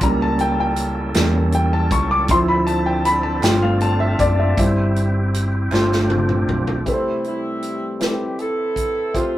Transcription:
0.01 C#2 G3 A#3 C#4 E4 A4 A#5, kick, closed hi-hat
0.22 A5
0.39 G5, closed hi-hat
0.60 G5
0.76 closed hi-hat
1.14 E2 G3 A#3 C#4, snare, clap, closed hi-hat
1.52 G5, closed hi-hat
1.73 A5
1.91 C#2 C#6, kick, closed hi-hat
2.11 D6
2.28 D2 F3 C4 D4 E4 C6, kick, closed hi-hat
2.48 B5
2.67 A5, closed hi-hat
2.86 G5
3.05 B5, closed hi-hat
3.23 A5
3.41 G1 G3 A3 C4 D4 F4 G5, snare, clap, closed hi-hat
3.62 F5
3.81 A5, closed hi-hat
4.00 E5
4.19 F#1 D5, kick, closed hi-hat
4.39 E5
4.57 G1 G3 C4 E4 G4, kick, closed hi-hat
4.96 closed hi-hat
5.34 closed hi-hat
5.71 G1 F3 A3 C4 D4 F4, snare, clap
5.92 snare
6.10 high tom
6.29 mid tom
6.48 B1, mid tom
6.67 floor tom
6.86 C3 G3 A3 C4 E4 G4 A4 B4, kick, closed hi-hat
6.94 C5
7.24 G3 A3 E4, closed hi-hat
7.63 closed hi-hat
8.00 C4 E4 G4 A4 B4, snare, closed hi-hat
8.39 E4 A4, closed hi-hat
8.76 kick, closed hi-hat
9.14 A3 C4 F4 G4 A4 C5 E5, kick, closed hi-hat

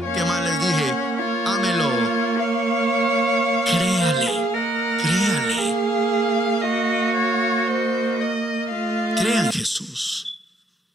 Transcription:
0.04 A#3 C#4 C#5 F5
0.62 F#5
1.18 F4 C#5 F5
2.38 C#5 F5
3.50 F5
4.02 C5
4.28 G#4
4.53 A#3 A#4 D#5 F#5
5.06 D#5
5.58 G#4 F5
6.62 F#4 D#5
7.15 C#5
7.67 C5 D#5
8.21 D#5
8.71 A3 F4 F5

